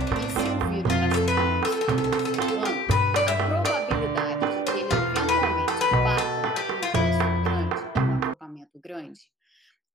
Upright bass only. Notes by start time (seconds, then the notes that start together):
0.10 A2
0.36 G2
0.61 F2
0.87 F2
1.88 C2
2.89 G2
3.90 D2
4.91 E2
5.91 B1
6.94 F2
7.95 C2